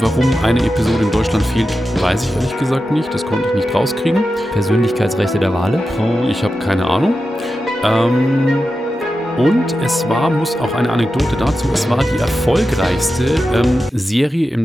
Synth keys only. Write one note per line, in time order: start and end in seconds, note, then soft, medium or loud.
0.00 0.23 A#4 medium
0.21 2.19 B4 medium
3.32 4.16 B4 loud
4.16 4.71 A#4 medium
4.70 5.16 F#4 medium
5.17 5.23 F#4 medium
5.24 6.55 E4 medium
7.67 8.51 B4 loud
8.47 9.04 A#4 medium
9.01 9.47 G#4 medium
9.45 9.85 A#4 medium
9.84 10.12 B4 medium
10.10 10.67 A#4 medium
10.64 11.05 G#4 medium
12.00 12.84 B4 loud
12.82 13.38 A#4 medium
13.37 13.87 F#4 medium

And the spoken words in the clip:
Warum eine Episode in Deutschland fehlt, weiß ich ehrlich gesagt nicht. Das konnte ich nicht rauskriegen. Persönlichkeitsrechte der Wale? Puh, ich habe keine Ahnung. Ähm, und es war, muss auch eine Anekdote dazu, es war die erfolgreichste ähm, Serie im